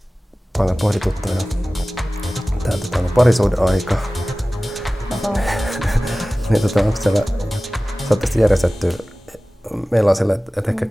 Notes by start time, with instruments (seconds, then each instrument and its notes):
0.55 acid bass F2, analog synth pad F3 D#4 G#4, kick, closed hi-hat, shaker, maracas
0.68 acid bass D#2, maracas
0.79 acid bass G#2, open hi-hat, shaker
0.92 snare, closed hi-hat, maracas
1.03 acid bass F1, kick, snare, clap, closed hi-hat, shaker, maracas
1.16 acid bass F2, maracas
1.27 acid bass F2, open hi-hat, shaker
1.40 closed hi-hat, maracas
1.50 acid bass F3, kick, closed hi-hat, maracas, shaker
1.64 acid bass D#2, maracas
1.75 acid bass F1, open hi-hat, shaker
1.88 closed hi-hat, maracas
1.99 acid bass D#3, kick, snare, clap, closed hi-hat, maracas, shaker
2.12 maracas
2.23 acid bass F2, snare, open hi-hat, shaker
2.36 acid bass C3, closed hi-hat, maracas
2.47 acid bass F2, analog synth pad F4, kick, closed hi-hat, shaker, maracas
2.60 acid bass D#2, maracas
2.71 acid bass G#2, open hi-hat, shaker
2.84 closed hi-hat, maracas
2.95 acid bass F1, kick, snare, clap, closed hi-hat, shaker, maracas
3.08 acid bass F2, maracas
3.19 acid bass F2, open hi-hat, shaker
3.32 closed hi-hat, maracas
3.43 acid bass F3, kick, closed hi-hat, maracas, shaker
3.56 acid bass D#2, maracas
3.67 acid bass F1, open hi-hat, shaker
3.79 snare, closed hi-hat, maracas
3.91 acid bass D#3, kick, snare, clap, closed hi-hat, maracas, shaker
4.03 clap, maracas
4.15 acid bass F2, open hi-hat, shaker
4.28 acid bass C3, closed hi-hat, maracas
4.39 acid bass A#2, analog synth pad A#3 C#5, kick, closed hi-hat, shaker, maracas
4.52 acid bass G#2, maracas
4.63 acid bass C#3, open hi-hat, shaker
4.76 snare, closed hi-hat, maracas
4.87 acid bass A#1, kick, snare, clap, closed hi-hat, maracas, shaker
5.00 acid bass A#2, maracas
5.11 acid bass A#2, open hi-hat, shaker
5.24 closed hi-hat, maracas
5.35 acid bass A#3, kick, closed hi-hat, shaker, maracas
5.48 acid bass G#2, maracas
5.59 acid bass A#1, open hi-hat, shaker
5.72 closed hi-hat, maracas
5.83 acid bass G#3, kick, snare, clap, closed hi-hat, shaker, maracas
5.96 maracas
6.07 acid bass A#2, snare, open hi-hat, shaker
6.20 acid bass F3, closed hi-hat, maracas
6.31 acid bass A#2, kick, closed hi-hat, shaker, maracas
6.44 acid bass G#2, maracas
6.55 acid bass C#3, open hi-hat, shaker
6.68 closed hi-hat, maracas
6.79 acid bass A#1, kick, snare, clap, closed hi-hat, shaker, maracas
6.91 acid bass A#2, maracas
7.03 acid bass A#2, open hi-hat, shaker
7.16 closed hi-hat, maracas
7.27 acid bass A#3, kick, closed hi-hat, maracas, shaker
7.40 acid bass G#2, maracas
7.51 acid bass G#2, open hi-hat, shaker
7.64 snare, closed hi-hat, maracas
7.75 acid bass A#2, kick, snare, clap, closed hi-hat, maracas, shaker
7.87 clap, maracas
7.99 acid bass C#3, open hi-hat, shaker
8.12 acid bass A#3, closed hi-hat, maracas
8.23 acid bass F2, analog synth pad F4 D#5 G#5, kick, snare
8.47 acid bass F2, kick, crash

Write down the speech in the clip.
paljon pohdituttaa. Ja tämä tota, on parisuuden aika. niin, tota, onko siellä, saatte järjestetty, meillä on sille, että, että ehkä mm.